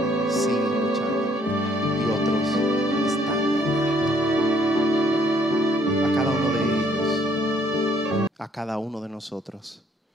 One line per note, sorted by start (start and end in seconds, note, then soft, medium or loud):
0.00 1.41 A2 soft
0.00 0.20 E3 soft
0.00 0.31 A3 soft
0.00 1.44 B3 medium
0.00 0.31 C#4 soft
0.00 0.31 G4 soft
0.00 3.66 G4 soft
0.00 1.41 C#5 soft
0.35 0.68 A3 soft
0.35 0.68 C#4 soft
0.35 0.68 G4 soft
0.71 1.07 A3 soft
1.09 1.41 A3 soft
1.09 1.41 C#4 soft
1.09 1.42 G4 soft
1.44 3.61 G2 soft
1.44 2.55 A3 medium
1.44 5.82 D5 soft
1.83 2.40 D3 soft
2.20 2.52 A3 soft
2.20 2.52 D4 soft
2.20 2.52 G4 soft
2.54 2.88 A3 soft
2.54 2.92 B3 medium
2.54 2.88 D4 soft
2.54 2.88 G4 soft
2.91 3.28 A3 soft
2.91 3.30 C#4 medium
3.29 3.61 A3 soft
3.29 3.64 D4 medium
3.29 3.61 D4 soft
3.29 3.61 G4 soft
3.64 5.82 D2 medium
3.64 5.82 E4 medium
3.64 5.86 F#4 soft
4.01 4.60 A2 soft
4.37 4.71 A3 soft
4.37 4.71 D4 soft
4.37 4.71 F#4 soft
4.74 5.08 A3 soft
4.74 5.08 D4 soft
4.74 5.08 F#4 soft
5.12 5.49 A3 soft
5.50 5.83 A3 soft
5.50 5.83 D4 soft
5.50 5.83 F#4 soft
5.86 8.06 G2 medium
5.86 6.24 D4 medium
5.86 8.12 A4 medium
5.86 8.06 D5 medium
6.23 6.83 D3 soft
6.23 6.62 C#4 medium
6.60 6.98 A3 medium
6.60 6.94 A3 soft
6.60 6.94 D4 soft
6.60 6.95 G4 soft
6.98 7.31 A3 soft
6.98 7.31 D4 soft
6.98 7.32 G4 soft
7.35 7.72 A3 soft
7.73 8.07 A3 soft
7.73 8.07 D4 soft
7.73 8.07 G4 soft
8.09 8.27 A2 medium
8.09 8.27 G3 medium
8.09 8.27 G4 medium
8.09 8.27 C#5 medium